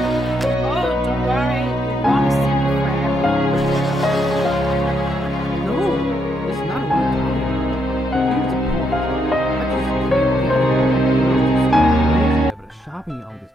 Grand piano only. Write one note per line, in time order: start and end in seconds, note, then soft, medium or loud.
0.00 2.05 F#2 soft
0.00 0.41 D#5 soft
0.44 0.80 C#5 medium
0.83 2.01 B4 medium
2.04 4.41 C#2 soft
2.04 3.19 G#5 medium
3.24 6.92 G#2 soft
3.24 4.00 F5 medium
4.03 4.41 D#5 medium
4.45 5.66 F5 medium
6.90 9.28 C2 soft
6.90 8.09 G#5 medium
8.12 11.73 C3 soft
8.12 8.88 F#5 medium
8.92 9.29 F5 medium
9.31 10.06 D#5 medium
10.11 10.48 C#5 medium
10.50 11.69 C5 medium
11.73 12.50 D#2 medium
11.73 12.50 G#5 medium